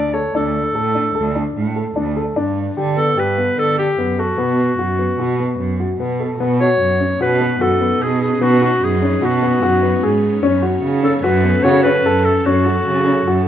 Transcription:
0.00 0.31 D2 medium
0.00 0.12 D4 medium
0.00 0.15 D5 medium
0.14 0.32 A4 medium
0.14 0.34 C#5 medium
0.35 0.71 D2 medium
0.35 0.70 D4 medium
0.35 1.53 A4 medium
0.75 1.12 A2 medium
0.75 0.93 A4 medium
0.95 1.13 D4 medium
1.15 1.52 D2 medium
1.15 1.33 A4 medium
1.35 1.70 D4 medium
1.56 1.92 A2 medium
1.76 1.94 A4 medium
1.96 2.33 D2 medium
1.96 2.14 D4 medium
2.17 2.34 A4 medium
2.36 2.74 G2 medium
2.36 2.71 D4 medium
2.77 3.14 D3 medium
2.77 2.95 G4 medium
2.97 3.14 B3 medium
2.97 3.21 A4 medium
3.17 3.54 G2 medium
3.17 3.35 G4 medium
3.17 3.60 B4 medium
3.38 3.73 B3 medium
3.59 3.95 D3 medium
3.59 3.78 A4 medium
3.78 3.96 G4 medium
3.78 4.21 G4 medium
3.99 4.35 F#2 medium
3.99 4.16 B3 medium
4.19 6.01 F#4 medium
4.19 4.36 A4 medium
4.38 4.75 B2 medium
4.38 4.73 B3 medium
4.78 5.15 F#2 medium
4.78 4.96 F#4 medium
4.99 5.17 B3 medium
5.19 5.56 B2 medium
5.19 5.37 F#4 medium
5.40 5.75 B3 medium
5.59 5.96 F#2 medium
5.80 5.97 F#4 medium
6.00 6.37 B2 medium
6.00 6.18 B3 medium
6.20 6.37 A4 medium
6.40 6.76 B2 medium
6.40 6.58 B3 medium
6.40 10.40 B3 medium
6.40 13.47 C#4 medium
6.40 10.40 D#4 medium
6.61 6.96 F#4 medium
6.61 7.17 C#5 loud
6.81 7.17 F#2 medium
7.01 7.18 C#4 medium
7.21 7.58 B2 medium
7.21 7.38 F#4 medium
7.21 7.63 B4 medium
7.41 7.59 B3 medium
7.61 7.98 F#2 medium
7.61 7.79 F#4 medium
7.61 8.04 A4 medium
7.81 7.99 B3 medium
8.01 8.37 B2 medium
8.01 8.36 G#4 medium
8.01 8.22 G#4 medium
8.22 8.44 G#4 medium
8.41 8.78 B2 medium
8.41 8.59 B3 medium
8.41 8.62 F#4 medium
8.62 8.97 F#4 medium
8.62 8.85 F#4 medium
8.84 9.20 F#2 medium
8.84 9.26 G#4 medium
9.02 9.20 C#4 medium
9.22 9.59 B2 medium
9.22 9.40 F#4 medium
9.22 10.25 F#4 medium
9.43 9.60 B3 medium
9.63 10.00 F#2 medium
9.63 9.80 F#4 medium
9.83 10.01 B3 medium
10.03 10.40 G#2 medium
10.03 10.38 G#4 medium
10.43 10.80 F#2 medium
10.43 13.47 F#3 medium
10.43 10.61 C#4 medium
10.43 13.47 A4 medium
10.62 10.98 F#4 medium
10.84 11.20 C#3 medium
11.03 11.21 C#4 medium
11.03 11.13 A4 medium
11.23 11.61 F#2 loud
11.23 11.42 F#4 medium
11.23 11.65 B4 medium
11.44 11.62 B3 medium
11.63 12.01 C#3 medium
11.63 11.82 F#4 medium
11.63 11.83 C#5 loud
11.83 12.03 C#4 medium
11.83 12.26 B4 loud
12.05 12.42 F#2 medium
12.05 12.41 A4 medium
12.25 12.48 A4 medium
12.46 12.82 F#2 medium
12.46 12.63 C#4 medium
12.46 13.47 F#4 medium
12.66 13.01 F#4 medium
12.87 13.23 C#3 medium
13.06 13.24 C#4 medium
13.27 13.47 F#2 medium
13.27 13.45 F#4 medium

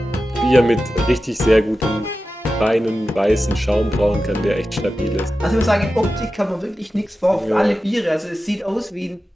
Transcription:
0.00 0.52 C2 medium
0.00 0.13 F3 medium
0.00 0.13 G#3 medium
0.00 0.13 C4 medium
0.00 0.12 F4 medium
0.00 0.15 C5 medium
0.00 0.33 C5 medium
0.14 0.35 G#4 medium
0.14 muted steel-string acoustic guitar stroke medium
0.14 high bongo medium
0.14 high conga soft
0.14 low conga medium
0.34 0.54 F3 medium
0.34 0.55 G#3 medium
0.34 0.55 C4 medium
0.34 0.54 F4 medium
0.34 0.76 G#4 medium
0.34 0.74 G#4 medium
0.34 high bongo soft
0.34 high conga soft
0.55 0.95 A#1 medium
0.55 0.97 F3 soft
0.55 0.97 G#3 soft
0.55 0.96 C4 soft
0.55 0.96 F4 medium
0.55 high bongo medium
0.55 low bongo medium
0.55 high conga medium
0.77 0.97 C5 medium
0.77 high conga medium
0.97 1.13 A#1 medium
0.97 1.11 C4 medium
0.97 1.11 C#4 medium
0.97 1.12 C#4 medium
0.97 1.11 F4 medium
0.97 1.12 A#4 medium
0.97 1.11 A#4 medium
0.97 1.12 C5 medium
0.97 1.12 C#5 medium
0.97 high bongo medium
0.97 high conga medium
1.39 1.56 A#1 medium
1.39 1.53 C4 medium
1.39 1.54 C#4 medium
1.39 1.53 F4 medium
1.39 1.54 F4 medium
1.39 1.54 A#4 loud
1.39 1.54 A#4 medium
1.39 1.54 C5 medium
1.39 1.55 C#5 medium
1.39 high bongo loud
1.39 high conga loud
1.82 1.98 A#1 medium
1.82 1.96 C4 medium
1.82 1.95 C#4 medium
1.82 1.96 C#4 medium
1.82 1.96 F4 medium
1.82 1.96 A#4 medium
1.82 1.96 C5 medium
1.82 1.96 C#5 medium
1.82 high bongo loud
1.82 high conga medium
2.03 2.13 G#4 medium
2.14 2.24 G4 medium
2.25 2.64 F4 medium
2.45 2.61 A#1 medium
2.45 2.59 C4 medium
2.45 2.59 C#4 loud
2.45 2.59 C#4 medium
2.45 2.59 F4 loud
2.45 2.59 F4 medium
2.45 2.59 A#4 medium
2.45 2.60 A#4 medium
2.45 2.60 C5 medium
2.45 2.60 C#5 medium
2.45 high bongo loud
2.45 high conga loud
2.66 3.07 C3 medium
2.66 3.07 F3 medium
2.66 3.08 G#3 medium
2.66 3.08 C4 medium
2.66 3.09 F4 medium
2.66 high bongo medium
2.66 high conga soft
2.87 3.28 F4 medium
2.87 high bongo soft
2.87 high conga soft
3.08 3.29 F3 soft
3.08 3.29 G#3 soft
3.08 3.29 C4 medium
3.08 3.29 F4 medium
3.08 high bongo medium
3.08 high conga medium
3.30 3.89 C2 loud
3.30 3.50 F3 medium
3.30 3.50 G#3 medium
3.30 3.50 C4 medium
3.30 3.50 F4 medium
3.30 3.71 C5 medium
3.30 high bongo soft
3.30 high conga soft
3.51 muted steel-string acoustic guitar stroke medium
3.51 high bongo medium
3.51 high conga soft
3.51 low conga medium
3.71 3.91 F3 medium
3.71 3.92 G#3 medium
3.71 3.92 C4 medium
3.71 3.91 F4 medium
3.71 4.13 G#4 medium
3.71 high bongo soft
3.71 high conga soft
3.93 4.92 A#1 loud
3.93 4.33 F3 soft
3.93 4.34 G#3 medium
3.93 4.35 C4 medium
3.93 4.35 F4 medium
3.93 high bongo medium
3.93 low bongo medium
3.93 high conga medium
4.14 4.34 C#5 medium
4.14 high conga medium
4.34 4.76 F3 medium
4.34 4.76 A#3 medium
4.34 4.76 C#4 medium
4.34 4.77 C#4 medium
4.34 4.77 F4 medium
4.34 4.77 C5 medium
4.34 high bongo medium
4.34 high conga soft
4.57 high bongo soft
4.57 high conga soft
4.77 4.97 A#3 soft
4.77 4.98 C#4 medium
4.77 4.98 F4 medium
4.77 4.97 F4 medium
4.77 4.97 C5 medium
4.77 high bongo medium
4.77 high conga loud
4.98 5.57 C#2 loud
4.98 5.18 A#3 medium
4.98 5.19 C#4 medium
4.98 5.19 F4 medium
4.98 5.18 C5 medium
4.98 5.39 C#5 medium
4.98 high conga soft
5.19 muted steel-string acoustic guitar stroke medium
5.19 high bongo medium
5.19 high conga soft
5.40 5.60 A#3 medium
5.40 5.61 C#4 medium
5.40 5.61 F4 medium
5.40 5.81 A#4 medium
5.40 5.61 C5 medium
5.40 high bongo soft
5.40 high conga soft
5.61 5.98 F2 medium
5.61 6.03 A#3 soft
5.61 6.03 C#4 soft
5.61 6.03 F4 medium
5.61 6.04 C5 soft
5.61 high bongo medium
5.61 low bongo medium
5.61 high conga soft
5.82 6.03 C4 medium
5.82 high bongo soft
5.82 high conga medium
6.03 6.23 F1 medium
6.03 6.20 F2 medium
6.03 6.20 C3 medium
6.03 6.21 F3 medium
6.03 6.21 G#3 medium
6.03 6.21 C4 medium
6.03 6.23 F4 medium
6.03 6.21 F4 medium
6.03 6.23 G#4 medium
6.03 6.23 C5 medium
6.03 6.23 F5 medium
6.03 low bongo medium
6.03 low conga medium

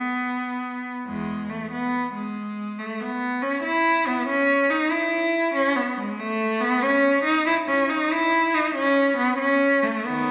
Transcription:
0.00 0.94 B3 loud
1.06 1.47 E2 medium
1.06 1.47 G#3 loud
1.50 1.71 A3 loud
1.72 2.14 B3 loud
2.14 2.78 G#3 loud
2.79 3.00 A3 medium
3.01 3.43 B3 loud
3.42 3.63 C#4 loud
3.64 4.05 E4 loud
4.07 4.28 B3 loud
4.29 4.70 C#4 loud
4.70 4.91 D#4 loud
4.91 5.55 E4 loud
5.55 5.76 C#4 loud
5.76 5.97 B3 loud
5.97 6.18 G#3 loud
6.19 6.61 A3 loud
6.60 6.82 B3 loud
6.82 7.25 C#4 loud
7.24 7.46 D#4 loud
7.46 7.54 E4 loud
7.68 7.89 C#4 loud
7.89 8.11 D#4 loud
8.11 8.54 E4 loud
8.54 8.76 D#4 loud
8.76 9.18 C#4 loud
9.18 9.39 B3 loud
9.39 9.82 C#4 loud
9.83 10.05 A3 loud
10.05 10.31 D#3 medium
10.05 10.31 B3 loud

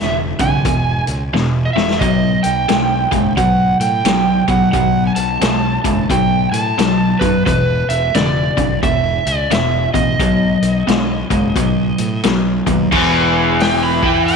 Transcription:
0.00 0.32 E1 medium
0.00 0.35 E2 medium
0.00 0.36 C#3 medium
0.00 0.16 E5 medium
0.39 0.60 B1 medium
0.39 0.62 E2 medium
0.39 0.63 C#3 medium
0.39 1.04 G#5 medium
0.39 kick medium
0.39 closed hi-hat medium
0.65 1.00 E1 medium
0.65 1.28 E2 medium
0.65 1.28 B2 medium
0.65 kick loud
0.65 closed hi-hat medium
1.07 1.29 C#2 medium
1.07 closed hi-hat medium
1.32 1.68 E1 medium
1.32 1.72 E2 medium
1.32 1.72 B2 medium
1.32 snare medium
1.65 1.73 D#5 medium
1.73 2.01 E1 medium
1.73 1.98 E2 medium
1.73 1.99 B2 medium
1.73 1.99 E5 medium
1.77 snare medium
1.90 snare medium
1.99 2.36 B1 medium
1.99 2.64 B2 medium
1.99 2.64 F#3 medium
1.99 2.40 D#5 medium
1.99 kick loud
1.99 closed hi-hat medium
2.43 2.65 B1 medium
2.43 3.36 G5 medium
2.43 closed hi-hat medium
2.69 3.05 B1 medium
2.69 3.07 B2 medium
2.69 3.08 G#3 medium
2.69 snare loud
2.69 closed hi-hat medium
3.11 3.33 F#1 medium
3.11 3.34 B2 medium
3.11 3.35 G#3 medium
3.11 kick medium
3.11 closed hi-hat medium
3.37 3.73 B1 medium
3.37 4.00 B2 medium
3.37 4.00 F#3 medium
3.37 3.77 F#5 medium
3.37 kick loud
3.37 closed hi-hat medium
3.80 4.01 A2 medium
3.80 4.45 G5 medium
3.80 closed hi-hat soft
4.05 4.40 B1 medium
4.05 4.44 B2 medium
4.05 4.44 F#3 medium
4.05 snare loud
4.05 closed hi-hat medium
4.48 4.69 B1 medium
4.48 4.71 B2 medium
4.48 4.71 F#3 medium
4.48 4.71 F#5 medium
4.48 kick medium
4.48 closed hi-hat medium
4.72 5.09 B1 medium
4.72 5.37 B2 medium
4.72 5.37 F#3 medium
4.72 5.07 F#5 loud
4.72 kick loud
4.72 closed hi-hat medium
5.07 5.15 G#5 medium
5.16 5.37 B1 medium
5.16 6.11 A5 loud
5.16 closed hi-hat medium
5.41 5.77 B1 medium
5.41 5.80 B2 medium
5.41 5.81 G#3 medium
5.41 snare loud
5.41 closed hi-hat medium
5.84 6.05 F#1 medium
5.84 6.07 B2 medium
5.84 6.08 G#3 medium
5.84 kick medium
5.84 closed hi-hat medium
6.10 6.46 B1 medium
6.10 6.73 B2 medium
6.10 6.73 F#3 medium
6.10 6.52 G5 medium
6.10 kick loud
6.10 closed hi-hat medium
6.52 6.73 A2 medium
6.52 7.23 A5 loud
6.52 closed hi-hat medium
6.78 7.14 B1 medium
6.78 7.17 B2 medium
6.78 7.17 F#3 medium
6.78 snare loud
6.78 closed hi-hat medium
7.19 7.42 F#2 medium
7.19 7.44 B2 medium
7.19 7.44 F#3 medium
7.19 7.45 B4 medium
7.19 kick medium
7.19 closed hi-hat medium
7.46 7.82 E1 loud
7.46 8.09 E2 medium
7.46 8.10 B2 medium
7.46 7.86 B4 medium
7.46 kick loud
7.46 closed hi-hat medium
7.89 8.10 E1 medium
7.89 8.15 E5 medium
7.89 closed hi-hat medium
8.15 8.50 E1 medium
8.15 8.53 E2 medium
8.15 8.53 C#3 medium
8.15 8.79 D5 medium
8.15 snare loud
8.15 closed hi-hat medium
8.57 8.79 B1 medium
8.57 8.80 E2 medium
8.57 8.80 C#3 medium
8.57 kick medium
8.57 closed hi-hat medium
8.83 9.18 E1 loud
8.83 9.46 E2 medium
8.83 9.46 B2 medium
8.83 9.27 E5 medium
8.83 kick loud
8.83 closed hi-hat medium
9.25 9.46 C#2 medium
9.25 9.53 D5 medium
9.25 closed hi-hat soft
9.50 9.86 E1 medium
9.50 9.89 E2 medium
9.50 9.90 B2 medium
9.50 9.93 E5 medium
9.50 snare loud
9.50 closed hi-hat medium
9.94 10.15 A1 medium
9.94 10.17 E2 medium
9.94 10.17 B2 medium
9.94 12.20 D#5 medium
9.94 kick medium
9.94 closed hi-hat medium
10.19 10.55 B1 medium
10.19 10.83 B2 medium
10.19 10.83 F#3 medium
10.19 kick loud
10.19 closed hi-hat medium
10.62 10.83 B1 medium
10.62 closed hi-hat medium
10.87 11.23 B1 medium
10.87 11.26 B2 medium
10.87 11.26 G#3 medium
10.87 snare loud
10.87 closed hi-hat medium
11.30 11.51 F#1 medium
11.30 11.53 B2 medium
11.30 11.53 G#3 medium
11.30 kick medium
11.30 closed hi-hat medium
11.56 11.91 B1 medium
11.56 12.19 B2 medium
11.56 12.19 F#3 medium
11.56 kick loud
11.56 closed hi-hat medium
11.98 12.20 A2 medium
11.98 closed hi-hat medium
12.23 12.60 B1 medium
12.23 12.63 B2 medium
12.23 12.63 F#3 medium
12.23 snare loud
12.23 closed hi-hat medium
12.66 12.88 D#2 medium
12.66 12.89 B2 medium
12.66 12.90 F#3 medium
12.66 kick medium
12.66 closed hi-hat medium
12.91 13.99 E1 medium
12.91 14.01 E2 medium
12.91 14.02 E3 loud
12.91 kick loud
12.91 crash loud
13.60 13.83 G5 loud
13.60 snare medium
13.60 open hi-hat medium
13.83 14.05 B5 medium
14.03 14.35 E2 medium
14.03 14.35 E3 medium
14.03 14.35 E4 medium
14.03 14.25 G5 medium
14.03 kick loud
14.26 14.35 G5 loud
14.26 open hi-hat soft

